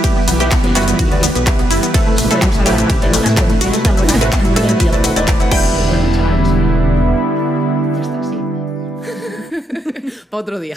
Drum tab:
CC |----------------|----------------|--------------x-|----------------|
RD |x---x---x---x---|x---x---x---x---|x---x---x---x---|----------------|
HH |x-oxxxoxxxoxxxox|x-oxxxoxxxoxxxox|xxoxxxoxxxoxxx--|----------------|
SH |x-xxx-xxx-xxx-xx|x-xxx-xxx-xxx-xx|xxxxx-xxxxxxxx--|----------------|
CP |----x-------x---|----x-------x---|----x-------x---|----------------|
BD |o---o---o---o---|o---o---o---o---|o---o---o---o-o-|----------------|

CC |----------------|
RD |----------------|
HH |----------------|
SH |----------------|
CP |----------------|
BD |----------------|